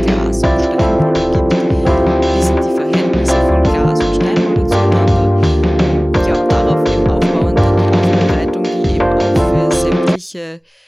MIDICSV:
0, 0, Header, 1, 7, 480
1, 0, Start_track
1, 0, Tempo, 714286
1, 530, Time_signature, 4, 2, 24, 8
1, 6825, End_track
2, 0, Start_track
2, 0, Title_t, "Analog synth pad"
2, 0, Program_c, 0, 89
2, 6286, Note_on_c, 0, 72, 81
2, 6286, Note_on_c, 0, 86, 87
2, 6825, Note_off_c, 0, 72, 0
2, 6825, Note_off_c, 0, 86, 0
2, 6825, End_track
3, 0, Start_track
3, 0, Title_t, "Soft synth lead"
3, 0, Program_c, 1, 80
3, 6303, Note_on_c, 1, 74, 101
3, 6520, Note_off_c, 1, 74, 0
3, 6543, Note_on_c, 1, 72, 101
3, 6783, Note_on_c, 1, 76, 108
3, 6793, Note_off_c, 1, 72, 0
3, 6825, Note_off_c, 1, 76, 0
3, 6825, End_track
4, 0, Start_track
4, 0, Title_t, "Tine electric piano"
4, 0, Program_c, 2, 4
4, 0, Control_c, 2, 64, 127
4, 0, Note_on_c, 2, 60, 79
4, 0, Note_on_c, 2, 64, 72
4, 0, Note_on_c, 2, 65, 74
4, 0, Note_on_c, 2, 67, 85
4, 261, Note_off_c, 2, 60, 0
4, 264, Note_off_c, 2, 64, 0
4, 269, Note_off_c, 2, 65, 0
4, 273, Note_off_c, 2, 67, 0
4, 289, Note_on_c, 2, 60, 70
4, 293, Note_on_c, 2, 64, 69
4, 296, Note_on_c, 2, 65, 66
4, 299, Note_on_c, 2, 74, 81
4, 504, Note_off_c, 2, 60, 0
4, 506, Note_off_c, 2, 64, 0
4, 507, Note_off_c, 2, 65, 0
4, 509, Note_off_c, 2, 74, 0
4, 523, Note_on_c, 2, 60, 68
4, 529, Note_on_c, 2, 64, 67
4, 539, Note_on_c, 2, 65, 61
4, 545, Note_on_c, 2, 69, 81
4, 1221, Note_off_c, 2, 60, 0
4, 1224, Note_off_c, 2, 64, 0
4, 1229, Note_off_c, 2, 65, 0
4, 1232, Note_off_c, 2, 69, 0
4, 1244, Note_on_c, 2, 60, 78
4, 1252, Note_on_c, 2, 64, 66
4, 1260, Note_on_c, 2, 65, 74
4, 1267, Note_on_c, 2, 67, 83
4, 2181, Note_off_c, 2, 60, 0
4, 2185, Note_off_c, 2, 64, 0
4, 2189, Note_off_c, 2, 65, 0
4, 2193, Note_off_c, 2, 67, 0
4, 2211, Note_on_c, 2, 60, 75
4, 2216, Note_on_c, 2, 64, 69
4, 2220, Note_on_c, 2, 65, 69
4, 2223, Note_on_c, 2, 74, 82
4, 2425, Note_off_c, 2, 60, 0
4, 2428, Note_off_c, 2, 64, 0
4, 2429, Note_off_c, 2, 65, 0
4, 2431, Note_off_c, 2, 74, 0
4, 2447, Note_on_c, 2, 58, 69
4, 2454, Note_on_c, 2, 62, 63
4, 2459, Control_c, 2, 64, 0
4, 2463, Note_on_c, 2, 65, 66
4, 2470, Note_on_c, 2, 69, 74
4, 2566, Control_c, 2, 64, 127
4, 3143, Note_off_c, 2, 58, 0
4, 3147, Note_off_c, 2, 62, 0
4, 3151, Note_off_c, 2, 65, 0
4, 3154, Note_off_c, 2, 69, 0
4, 3166, Note_on_c, 2, 58, 81
4, 3172, Note_on_c, 2, 62, 71
4, 3181, Note_on_c, 2, 65, 78
4, 3188, Note_on_c, 2, 67, 90
4, 4102, Note_off_c, 2, 58, 0
4, 4105, Note_off_c, 2, 62, 0
4, 4110, Note_off_c, 2, 65, 0
4, 4113, Note_off_c, 2, 67, 0
4, 4130, Note_on_c, 2, 58, 68
4, 4135, Note_on_c, 2, 62, 66
4, 4136, Note_on_c, 2, 65, 65
4, 4141, Note_on_c, 2, 72, 77
4, 4344, Note_off_c, 2, 58, 0
4, 4347, Note_off_c, 2, 62, 0
4, 4347, Note_off_c, 2, 65, 0
4, 4350, Note_off_c, 2, 72, 0
4, 4362, Note_on_c, 2, 58, 68
4, 4368, Note_on_c, 2, 62, 67
4, 4376, Note_on_c, 2, 65, 63
4, 4383, Note_on_c, 2, 69, 78
4, 5060, Note_off_c, 2, 58, 0
4, 5064, Note_off_c, 2, 62, 0
4, 5067, Note_off_c, 2, 65, 0
4, 5071, Note_off_c, 2, 69, 0
4, 5079, Note_on_c, 2, 58, 78
4, 5085, Note_on_c, 2, 62, 72
4, 5093, Note_on_c, 2, 65, 73
4, 5101, Note_on_c, 2, 67, 86
4, 6019, Note_off_c, 2, 58, 0
4, 6022, Note_off_c, 2, 62, 0
4, 6026, Note_off_c, 2, 65, 0
4, 6030, Note_off_c, 2, 67, 0
4, 6046, Note_on_c, 2, 58, 69
4, 6049, Note_on_c, 2, 62, 65
4, 6054, Note_on_c, 2, 65, 66
4, 6057, Note_on_c, 2, 72, 79
4, 6263, Note_off_c, 2, 58, 0
4, 6264, Note_off_c, 2, 62, 0
4, 6266, Note_off_c, 2, 65, 0
4, 6268, Note_off_c, 2, 72, 0
4, 6283, Note_on_c, 2, 60, 71
4, 6291, Note_on_c, 2, 64, 63
4, 6298, Control_c, 2, 64, 0
4, 6299, Note_on_c, 2, 65, 60
4, 6307, Note_on_c, 2, 69, 74
4, 6399, Control_c, 2, 64, 127
4, 6825, Note_off_c, 2, 60, 0
4, 6825, Note_off_c, 2, 64, 0
4, 6825, Note_off_c, 2, 65, 0
4, 6825, Note_off_c, 2, 69, 0
4, 6825, End_track
5, 0, Start_track
5, 0, Title_t, "Detuned saw bass"
5, 0, Program_c, 3, 39
5, 0, Note_on_c, 3, 33, 95
5, 272, Note_off_c, 3, 33, 0
5, 295, Note_on_c, 3, 36, 68
5, 409, Note_off_c, 3, 36, 0
5, 773, Note_on_c, 3, 26, 91
5, 888, Note_off_c, 3, 26, 0
5, 1256, Note_on_c, 3, 38, 103
5, 1713, Note_off_c, 3, 38, 0
5, 2107, Note_on_c, 3, 36, 76
5, 2313, Note_off_c, 3, 36, 0
5, 2349, Note_on_c, 3, 38, 95
5, 2440, Note_off_c, 3, 38, 0
5, 2455, Note_on_c, 3, 31, 92
5, 2569, Note_off_c, 3, 31, 0
5, 2695, Note_on_c, 3, 31, 90
5, 2809, Note_off_c, 3, 31, 0
5, 3173, Note_on_c, 3, 43, 103
5, 3655, Note_on_c, 3, 38, 93
5, 3665, Note_off_c, 3, 43, 0
5, 4112, Note_off_c, 3, 38, 0
5, 4134, Note_on_c, 3, 29, 75
5, 4249, Note_off_c, 3, 29, 0
5, 4615, Note_on_c, 3, 31, 98
5, 4729, Note_off_c, 3, 31, 0
5, 5093, Note_on_c, 3, 43, 102
5, 5551, Note_off_c, 3, 43, 0
5, 5947, Note_on_c, 3, 29, 76
5, 6153, Note_off_c, 3, 29, 0
5, 6189, Note_on_c, 3, 43, 100
5, 6280, Note_off_c, 3, 43, 0
5, 6292, Note_on_c, 3, 26, 92
5, 6408, Note_off_c, 3, 26, 0
5, 6534, Note_on_c, 3, 26, 96
5, 6649, Note_off_c, 3, 26, 0
5, 6825, End_track
6, 0, Start_track
6, 0, Title_t, "Darbuka"
6, 53, Note_on_c, 9, 63, 36
6, 120, Note_off_c, 9, 63, 0
6, 293, Note_on_c, 9, 63, 87
6, 360, Note_off_c, 9, 63, 0
6, 429, Note_on_c, 9, 63, 43
6, 497, Note_off_c, 9, 63, 0
6, 538, Note_on_c, 9, 63, 38
6, 605, Note_off_c, 9, 63, 0
6, 669, Note_on_c, 9, 64, 87
6, 736, Note_off_c, 9, 64, 0
6, 775, Note_on_c, 9, 63, 80
6, 842, Note_off_c, 9, 63, 0
6, 905, Note_on_c, 9, 63, 51
6, 972, Note_off_c, 9, 63, 0
6, 1018, Note_on_c, 9, 63, 33
6, 1085, Note_off_c, 9, 63, 0
6, 1252, Note_on_c, 9, 63, 82
6, 1319, Note_off_c, 9, 63, 0
6, 1388, Note_on_c, 9, 63, 54
6, 1456, Note_off_c, 9, 63, 0
6, 1496, Note_on_c, 9, 63, 37
6, 1563, Note_off_c, 9, 63, 0
6, 1727, Note_on_c, 9, 63, 78
6, 1795, Note_off_c, 9, 63, 0
6, 1865, Note_on_c, 9, 63, 49
6, 1932, Note_off_c, 9, 63, 0
6, 1971, Note_on_c, 9, 63, 36
6, 2038, Note_off_c, 9, 63, 0
6, 2206, Note_on_c, 9, 63, 81
6, 2273, Note_off_c, 9, 63, 0
6, 2345, Note_on_c, 9, 63, 45
6, 2412, Note_off_c, 9, 63, 0
6, 2450, Note_on_c, 9, 63, 38
6, 2517, Note_off_c, 9, 63, 0
6, 2584, Note_on_c, 9, 64, 83
6, 2651, Note_off_c, 9, 64, 0
6, 2690, Note_on_c, 9, 63, 92
6, 2758, Note_off_c, 9, 63, 0
6, 2824, Note_on_c, 9, 63, 48
6, 2892, Note_off_c, 9, 63, 0
6, 2935, Note_on_c, 9, 63, 36
6, 3002, Note_off_c, 9, 63, 0
6, 3173, Note_on_c, 9, 63, 86
6, 3240, Note_off_c, 9, 63, 0
6, 3304, Note_on_c, 9, 63, 45
6, 3371, Note_off_c, 9, 63, 0
6, 3410, Note_on_c, 9, 63, 38
6, 3477, Note_off_c, 9, 63, 0
6, 3647, Note_on_c, 9, 64, 79
6, 3648, Note_on_c, 9, 63, 84
6, 3714, Note_off_c, 9, 64, 0
6, 3715, Note_off_c, 9, 63, 0
6, 3783, Note_on_c, 9, 63, 41
6, 3850, Note_off_c, 9, 63, 0
6, 3889, Note_on_c, 9, 63, 36
6, 3956, Note_off_c, 9, 63, 0
6, 4127, Note_on_c, 9, 63, 97
6, 4195, Note_off_c, 9, 63, 0
6, 4262, Note_on_c, 9, 63, 44
6, 4329, Note_off_c, 9, 63, 0
6, 4368, Note_on_c, 9, 63, 37
6, 4435, Note_off_c, 9, 63, 0
6, 4503, Note_on_c, 9, 64, 75
6, 4570, Note_off_c, 9, 64, 0
6, 4608, Note_on_c, 9, 63, 77
6, 4675, Note_off_c, 9, 63, 0
6, 4745, Note_on_c, 9, 63, 52
6, 4812, Note_off_c, 9, 63, 0
6, 4853, Note_on_c, 9, 63, 37
6, 4920, Note_off_c, 9, 63, 0
6, 5087, Note_on_c, 9, 63, 79
6, 5154, Note_off_c, 9, 63, 0
6, 5224, Note_on_c, 9, 63, 53
6, 5291, Note_off_c, 9, 63, 0
6, 5328, Note_on_c, 9, 63, 39
6, 5396, Note_off_c, 9, 63, 0
6, 5573, Note_on_c, 9, 63, 78
6, 5640, Note_off_c, 9, 63, 0
6, 5700, Note_on_c, 9, 63, 46
6, 5767, Note_off_c, 9, 63, 0
6, 5809, Note_on_c, 9, 63, 32
6, 5876, Note_off_c, 9, 63, 0
6, 6049, Note_on_c, 9, 63, 97
6, 6117, Note_off_c, 9, 63, 0
6, 6182, Note_on_c, 9, 63, 44
6, 6249, Note_off_c, 9, 63, 0
6, 6286, Note_on_c, 9, 63, 38
6, 6353, Note_off_c, 9, 63, 0
6, 6416, Note_on_c, 9, 64, 76
6, 6483, Note_off_c, 9, 64, 0
6, 6523, Note_on_c, 9, 63, 80
6, 6590, Note_off_c, 9, 63, 0
6, 6665, Note_on_c, 9, 63, 44
6, 6732, Note_off_c, 9, 63, 0
6, 6769, Note_on_c, 9, 63, 40
6, 6825, Note_off_c, 9, 63, 0
6, 6825, End_track
7, 0, Start_track
7, 0, Title_t, "Drums"
7, 51, Note_on_c, 9, 46, 77
7, 53, Note_on_c, 9, 38, 108
7, 118, Note_off_c, 9, 46, 0
7, 121, Note_off_c, 9, 38, 0
7, 292, Note_on_c, 9, 36, 89
7, 293, Note_on_c, 9, 46, 65
7, 359, Note_off_c, 9, 36, 0
7, 360, Note_off_c, 9, 46, 0
7, 424, Note_on_c, 9, 42, 39
7, 491, Note_off_c, 9, 42, 0
7, 532, Note_on_c, 9, 36, 108
7, 533, Note_on_c, 9, 46, 86
7, 599, Note_off_c, 9, 36, 0
7, 600, Note_off_c, 9, 46, 0
7, 773, Note_on_c, 9, 46, 66
7, 840, Note_off_c, 9, 46, 0
7, 905, Note_on_c, 9, 36, 87
7, 972, Note_off_c, 9, 36, 0
7, 1014, Note_on_c, 9, 46, 84
7, 1017, Note_on_c, 9, 38, 108
7, 1082, Note_off_c, 9, 46, 0
7, 1084, Note_off_c, 9, 38, 0
7, 1145, Note_on_c, 9, 36, 91
7, 1212, Note_off_c, 9, 36, 0
7, 1252, Note_on_c, 9, 36, 87
7, 1253, Note_on_c, 9, 46, 59
7, 1319, Note_off_c, 9, 36, 0
7, 1320, Note_off_c, 9, 46, 0
7, 1388, Note_on_c, 9, 38, 37
7, 1455, Note_off_c, 9, 38, 0
7, 1493, Note_on_c, 9, 46, 77
7, 1561, Note_off_c, 9, 46, 0
7, 1628, Note_on_c, 9, 38, 35
7, 1695, Note_off_c, 9, 38, 0
7, 1971, Note_on_c, 9, 46, 79
7, 1974, Note_on_c, 9, 38, 104
7, 2039, Note_off_c, 9, 46, 0
7, 2041, Note_off_c, 9, 38, 0
7, 2107, Note_on_c, 9, 38, 44
7, 2174, Note_off_c, 9, 38, 0
7, 2211, Note_on_c, 9, 46, 65
7, 2278, Note_off_c, 9, 46, 0
7, 2452, Note_on_c, 9, 36, 99
7, 2452, Note_on_c, 9, 46, 82
7, 2519, Note_off_c, 9, 36, 0
7, 2519, Note_off_c, 9, 46, 0
7, 2693, Note_on_c, 9, 46, 64
7, 2760, Note_off_c, 9, 46, 0
7, 2827, Note_on_c, 9, 38, 49
7, 2894, Note_off_c, 9, 38, 0
7, 2931, Note_on_c, 9, 46, 80
7, 2933, Note_on_c, 9, 38, 109
7, 2998, Note_off_c, 9, 46, 0
7, 3000, Note_off_c, 9, 38, 0
7, 3065, Note_on_c, 9, 36, 84
7, 3132, Note_off_c, 9, 36, 0
7, 3172, Note_on_c, 9, 46, 65
7, 3240, Note_off_c, 9, 46, 0
7, 3308, Note_on_c, 9, 38, 52
7, 3375, Note_off_c, 9, 38, 0
7, 3412, Note_on_c, 9, 36, 103
7, 3412, Note_on_c, 9, 46, 86
7, 3479, Note_off_c, 9, 46, 0
7, 3480, Note_off_c, 9, 36, 0
7, 3653, Note_on_c, 9, 46, 64
7, 3721, Note_off_c, 9, 46, 0
7, 3788, Note_on_c, 9, 38, 47
7, 3855, Note_off_c, 9, 38, 0
7, 3891, Note_on_c, 9, 46, 85
7, 3894, Note_on_c, 9, 38, 101
7, 3958, Note_off_c, 9, 46, 0
7, 3961, Note_off_c, 9, 38, 0
7, 4129, Note_on_c, 9, 46, 64
7, 4131, Note_on_c, 9, 36, 92
7, 4197, Note_off_c, 9, 46, 0
7, 4198, Note_off_c, 9, 36, 0
7, 4264, Note_on_c, 9, 42, 43
7, 4332, Note_off_c, 9, 42, 0
7, 4369, Note_on_c, 9, 46, 84
7, 4371, Note_on_c, 9, 36, 104
7, 4436, Note_off_c, 9, 46, 0
7, 4438, Note_off_c, 9, 36, 0
7, 4610, Note_on_c, 9, 46, 67
7, 4677, Note_off_c, 9, 46, 0
7, 4743, Note_on_c, 9, 36, 90
7, 4810, Note_off_c, 9, 36, 0
7, 4850, Note_on_c, 9, 46, 85
7, 4853, Note_on_c, 9, 38, 116
7, 4917, Note_off_c, 9, 46, 0
7, 4920, Note_off_c, 9, 38, 0
7, 4983, Note_on_c, 9, 36, 87
7, 5050, Note_off_c, 9, 36, 0
7, 5090, Note_on_c, 9, 46, 67
7, 5091, Note_on_c, 9, 36, 84
7, 5157, Note_off_c, 9, 46, 0
7, 5158, Note_off_c, 9, 36, 0
7, 5225, Note_on_c, 9, 38, 37
7, 5292, Note_off_c, 9, 38, 0
7, 5329, Note_on_c, 9, 46, 61
7, 5332, Note_on_c, 9, 38, 79
7, 5396, Note_off_c, 9, 46, 0
7, 5396, Note_on_c, 9, 46, 64
7, 5399, Note_off_c, 9, 38, 0
7, 5399, Note_on_c, 9, 38, 79
7, 5462, Note_off_c, 9, 46, 0
7, 5462, Note_on_c, 9, 46, 64
7, 5465, Note_off_c, 9, 38, 0
7, 5465, Note_on_c, 9, 38, 77
7, 5515, Note_off_c, 9, 46, 0
7, 5515, Note_on_c, 9, 46, 61
7, 5518, Note_off_c, 9, 38, 0
7, 5518, Note_on_c, 9, 38, 81
7, 5569, Note_off_c, 9, 46, 0
7, 5569, Note_on_c, 9, 46, 72
7, 5570, Note_on_c, 9, 36, 91
7, 5585, Note_off_c, 9, 38, 0
7, 5636, Note_off_c, 9, 46, 0
7, 5637, Note_off_c, 9, 36, 0
7, 5811, Note_on_c, 9, 46, 55
7, 5878, Note_off_c, 9, 46, 0
7, 5943, Note_on_c, 9, 36, 85
7, 5943, Note_on_c, 9, 46, 63
7, 6010, Note_off_c, 9, 36, 0
7, 6010, Note_off_c, 9, 46, 0
7, 6183, Note_on_c, 9, 46, 57
7, 6251, Note_off_c, 9, 46, 0
7, 6289, Note_on_c, 9, 46, 76
7, 6290, Note_on_c, 9, 36, 106
7, 6356, Note_off_c, 9, 46, 0
7, 6357, Note_off_c, 9, 36, 0
7, 6529, Note_on_c, 9, 46, 66
7, 6596, Note_off_c, 9, 46, 0
7, 6665, Note_on_c, 9, 38, 51
7, 6732, Note_off_c, 9, 38, 0
7, 6770, Note_on_c, 9, 46, 87
7, 6772, Note_on_c, 9, 38, 113
7, 6825, Note_off_c, 9, 38, 0
7, 6825, Note_off_c, 9, 46, 0
7, 6825, End_track
0, 0, End_of_file